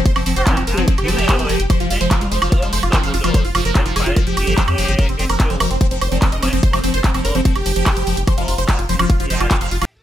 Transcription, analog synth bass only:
X:1
M:4/4
L:1/16
Q:1/4=146
K:Cphr
V:1 name="Analog synth bass" clef=bass
z F,,, F,,, F,,, z F,,, F,,, F,,, z F,,, F,,, F,,, z F,,, F,,, F,,, | z F,,, F,,, F,,, z F,,, F,,, F,,, z F,,, F,,, F,,, z F,,, F,,, F,,, | z F,,, F,,, F,,, z F,,, F,,, F,,, z F,,, F,,, G,,, z F,, F,,, G,,, | z F,,, F,,, F,,, z F,,, F,,, F,,, z F,,, F,,, F,,, z F,,, F,,, F,,, |
z F,,, F,,, F,,, z F,,, F,,, F,,, z F,,, F,,, F,,, z F,,, F,,, F,,, | z F,,, F,,, F,,, z F,,, F,,, F,,, z F,,, F,,, F,,, z F,,, F,,, F,,, |]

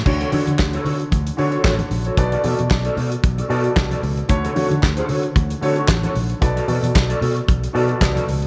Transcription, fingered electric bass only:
X:1
M:4/4
L:1/16
Q:"Swing 16ths" 1/4=113
K:D
V:1 name="Fingered electric bass" clef=bass
D,,2 D, D, D,,2 D,2 D,,2 D,2 A,,,2 _B,,,2 | B,,,2 B,, B,, B,,,2 B,,2 B,,,2 B,,2 =C,,2 ^C,,2 | D,,2 D, D, D,,2 D,2 D,,2 D,2 A,,,2 _B,,,2 | B,,,2 B,, B,, B,,,2 B,,2 B,,,2 B,,2 =C,,2 ^C,,2 |]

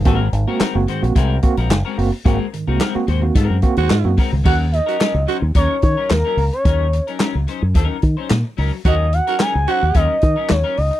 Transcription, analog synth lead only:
X:1
M:4/4
L:1/16
Q:1/4=109
K:Ebdor
V:1 name="Analog synth lead"
z16 | z16 | g2 e4 z2 d2 d2 B2 B d- | d3 z12 z |
e2 g2 a2 g2 e4 d2 e2 |]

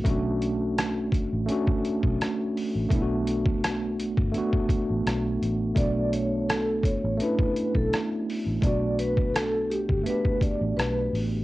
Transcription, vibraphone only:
X:1
M:4/4
L:1/16
Q:"Swing 16ths" 1/4=84
K:Bm
V:1 name="Vibraphone"
z16 | z16 | d2 c2 A2 c2 B3 A z4 | d2 B2 A2 G2 B2 z2 B2 z2 |]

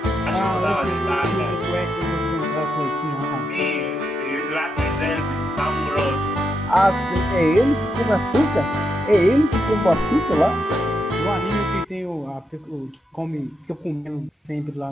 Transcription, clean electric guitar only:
X:1
M:6/8
L:1/8
Q:3/8=51
K:G
V:1 name="Clean electric guitar"
[A,,E,CEA] [CEA] [E,CEA] [CEA] [E,CEA] [CEA] | [D,A,DF] [A,DF] [D,A,DF] [A,DF] [D,A,DF] [A,DF] | [G,,D,G,B,DG] [G,B,DG] [G,B,DG] [G,B,DG] [G,B,DG] [G,B,DG] | [G,B,EG] [B,EG] [G,B,EG] [B,EG] [G,B,EG] [B,EG] |
[A,,E,CEA] [CEA] [E,CEA] [CEA] [E,CEA] [CEA] |]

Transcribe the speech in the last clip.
Acho que Ah, só eu tava sei, de ele usa tanga. cueca, usa sangue, a cuequinha lá. Sim, e, os lábios dele estavam grossos. Ah, sei. É ele que come açúcar? É ele que come o açúcar lá? No anime o que tem o, a, o que come, que eu comendo sempre lá